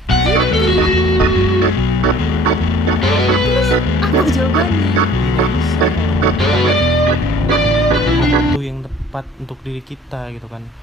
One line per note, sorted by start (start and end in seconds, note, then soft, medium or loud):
0.09 0.47 B1 medium
0.09 0.33 B2 medium
0.09 0.33 F#3 medium
0.09 0.24 F#5 loud
0.26 0.38 D5 medium
0.35 0.49 B2 medium
0.35 0.50 F#3 medium
0.35 0.43 D#4 medium
0.35 0.43 F#4 medium
0.35 0.43 A4 medium
0.35 0.43 C#5 medium
0.40 0.52 B4 medium
0.51 0.89 D#2 medium
0.51 0.75 B2 medium
0.51 0.75 G#3 medium
0.51 0.66 A4 medium
0.67 0.80 F#4 medium
0.77 0.91 B2 medium
0.77 0.91 G#3 medium
0.77 0.85 D#4 medium
0.77 0.85 F#4 medium
0.77 0.85 A4 medium
0.77 0.85 D#5 medium
0.82 1.62 F#4 medium
0.92 1.31 E2 medium
0.92 1.17 B2 medium
0.92 1.17 A3 medium
1.19 1.33 B2 medium
1.19 1.33 A3 medium
1.19 1.27 D#4 medium
1.19 1.27 F#4 medium
1.19 1.28 A4 medium
1.19 1.27 D#5 medium
1.35 1.73 F#2 medium
1.35 1.59 B2 medium
1.35 1.59 G#3 medium
1.61 1.75 B2 medium
1.61 1.76 G#3 medium
1.61 1.69 D#4 medium
1.61 1.69 F#4 medium
1.61 1.69 A4 medium
1.61 1.69 C#5 medium
1.77 2.15 B1 medium
1.77 2.01 B2 medium
1.77 2.01 F#3 medium
2.03 2.17 B2 medium
2.03 2.17 F#3 medium
2.03 2.11 D#4 medium
2.03 2.11 F#4 medium
2.03 2.11 A4 medium
2.03 2.11 C#5 medium
2.18 2.57 D#2 medium
2.18 2.42 B2 medium
2.18 2.43 G#3 medium
2.45 2.59 B2 medium
2.45 2.59 G#3 medium
2.45 2.53 D#4 medium
2.45 2.53 F#4 medium
2.45 2.53 A4 medium
2.45 2.53 C#5 medium
2.60 2.98 E2 medium
2.60 2.85 B2 medium
2.60 2.85 A3 medium
2.86 3.00 B2 medium
2.86 3.01 A3 medium
2.86 2.95 D#4 medium
2.86 2.95 F#4 medium
2.86 2.95 A4 medium
2.86 2.95 C#5 medium
3.02 3.40 F#2 medium
3.02 3.26 B2 medium
3.02 3.27 G#3 medium
3.02 3.17 A4 medium
3.02 3.16 D5 medium
3.17 3.31 F#4 medium
3.17 3.30 B4 medium
3.28 3.43 B2 medium
3.28 3.43 G#3 medium
3.28 3.36 D#4 medium
3.28 3.36 F#4 medium
3.28 3.36 A4 medium
3.28 3.71 B4 medium
3.28 3.36 C#5 medium
3.44 3.82 B1 medium
3.44 3.68 B2 medium
3.44 3.68 F#3 medium
3.71 3.85 B2 medium
3.71 3.85 F#3 medium
3.71 3.78 D#4 medium
3.71 3.78 F#4 medium
3.71 3.78 A4 medium
3.71 3.78 B4 medium
3.86 4.24 D#2 medium
3.86 4.10 B2 medium
3.86 4.10 G#3 medium
4.13 4.27 B2 medium
4.13 4.27 G#3 medium
4.13 4.20 D#4 medium
4.13 4.21 F#4 medium
4.13 4.21 A4 medium
4.13 4.21 C#5 medium
4.28 4.66 E2 medium
4.28 4.52 B2 medium
4.28 4.53 A3 medium
4.54 4.69 B2 medium
4.54 4.69 A3 medium
4.54 4.62 D#4 medium
4.54 4.62 F#4 medium
4.54 4.62 A4 medium
4.54 4.62 C#5 medium
4.70 5.08 F#2 medium
4.70 4.95 B2 medium
4.70 4.95 G#3 medium
4.96 5.11 B2 medium
4.96 5.11 G#3 medium
4.96 5.04 D#4 medium
4.96 5.04 F#4 medium
4.96 5.04 A4 medium
4.96 5.04 C#5 medium
5.12 5.50 B1 medium
5.12 5.37 B2 medium
5.12 5.37 F#3 medium
5.38 5.53 B2 medium
5.38 5.53 F#3 medium
5.38 5.46 D#4 medium
5.38 5.46 F#4 medium
5.38 5.46 A4 medium
5.38 5.46 C#5 loud
5.54 5.92 D#2 medium
5.54 5.78 B2 medium
5.54 5.79 G#3 medium
5.80 5.95 B2 medium
5.80 5.95 G#3 medium
5.80 5.88 D#4 medium
5.80 5.88 F#4 medium
5.80 5.88 A4 medium
5.80 5.88 C#5 medium
5.96 6.34 E2 medium
5.96 6.20 B2 medium
5.96 6.21 A3 medium
6.22 6.37 B2 medium
6.22 6.37 A3 medium
6.22 6.30 D#4 medium
6.22 6.30 F#4 medium
6.22 6.30 A4 medium
6.22 6.30 C#5 medium
6.38 6.76 F#2 medium
6.38 6.62 B2 medium
6.38 6.63 G#3 medium
6.38 6.53 A4 medium
6.38 6.53 D5 medium
6.53 6.67 F#4 medium
6.53 6.67 B4 medium
6.64 6.79 B2 medium
6.64 6.79 G#3 medium
6.64 6.72 D#4 medium
6.64 6.72 F#4 medium
6.64 6.72 A4 medium
6.64 6.72 C#5 medium
6.64 7.08 D5 medium
6.80 7.18 E1 medium
6.80 7.04 E2 medium
6.80 7.04 B2 medium
7.06 7.20 E2 medium
7.06 7.21 B2 medium
7.06 7.15 D4 medium
7.06 7.14 F#4 medium
7.06 7.14 G#4 medium
7.06 7.14 B4 medium
7.22 7.60 G#1 medium
7.22 7.46 E2 medium
7.22 7.46 C#3 medium
7.49 7.62 E2 medium
7.49 7.63 C#3 medium
7.49 7.57 D4 medium
7.49 7.56 F#4 medium
7.49 7.57 G#4 medium
7.49 7.56 B4 medium
7.49 7.92 D5 medium
7.64 8.02 A1 medium
7.64 7.88 E2 medium
7.64 7.88 D3 medium
7.90 8.04 E2 medium
7.90 8.05 D3 medium
7.90 7.98 D4 medium
7.90 7.98 F#4 medium
7.90 7.98 G#4 medium
7.90 7.98 B4 medium
7.90 8.07 B4 medium
8.06 8.44 B1 medium
8.06 8.30 E2 medium
8.06 8.30 C#3 medium
8.06 8.20 E4 medium
8.22 8.56 D4 medium
8.32 8.46 E2 medium
8.32 8.47 C#3 medium
8.32 8.40 D4 medium
8.32 8.40 F#4 medium
8.32 8.40 G#4 medium
8.32 8.40 B4 medium
8.48 8.56 E1 medium
8.48 8.56 E2 medium
8.48 8.56 B2 medium